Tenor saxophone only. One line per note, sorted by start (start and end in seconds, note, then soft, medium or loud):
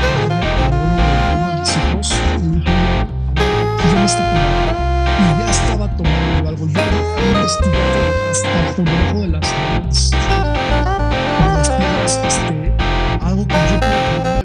0.02 0.18 C5 medium
0.16 0.29 G#4 medium
0.30 0.42 F4 medium
0.44 0.57 D#4 medium
0.58 0.70 C4 medium
0.72 1.94 F4 medium
3.40 3.80 G#4 medium
3.82 3.95 G#4 medium
3.95 4.63 F4 medium
4.67 5.88 F4 medium
6.78 6.90 D#4 medium
6.91 7.21 G#4 medium
7.20 7.32 A#4 medium
7.34 7.60 D#5 medium
7.62 8.84 C5 medium
10.30 10.45 G4 medium
10.43 10.58 D4 medium
10.57 10.70 C4 medium
10.71 10.84 D4 medium
10.85 10.98 G4 medium
10.99 11.15 D4 medium
11.13 11.28 C4 medium
11.27 11.40 D4 medium
11.41 11.57 G4 medium
11.55 11.72 D4 medium
11.70 11.86 C4 medium
11.85 11.99 D4 medium
11.97 12.37 C4 medium
13.53 13.79 D#4 medium
13.81 14.21 C4 medium
14.24 14.41 C4 medium